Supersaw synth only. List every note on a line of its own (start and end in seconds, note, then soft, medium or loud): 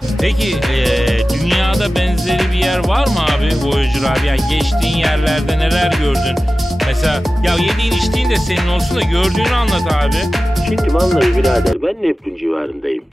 0.19 0.45 C#5 loud
0.52 0.78 C#5 medium
0.86 1.11 C#5 loud
1.19 1.44 C#5 medium
1.52 1.85 C5 medium
1.96 2.21 F5 loud
2.29 2.54 F5 medium
2.62 2.87 F5 loud
2.95 3.20 F5 medium
3.28 3.62 D#5 medium
3.72 3.98 G#5 loud
4.05 4.31 G#5 medium
4.38 4.64 G#5 loud
4.72 4.97 F5 medium
5.05 5.38 F5 medium
5.49 5.74 F5 loud
5.82 6.07 F5 medium
6.15 6.40 F5 loud
6.48 6.73 F5 loud
6.81 7.15 D#5 medium
7.25 7.51 A5 loud
7.58 7.84 A5 medium
7.91 8.17 A5 loud
8.24 8.50 A5 medium
8.58 8.91 F5 medium
9.02 9.27 A5 loud
9.35 9.60 A5 medium
9.68 9.93 A5 loud
10.01 10.26 A5 medium
10.34 10.68 F5 loud
10.78 11.03 F5 loud
11.11 11.36 F5 medium
11.44 11.70 F5 loud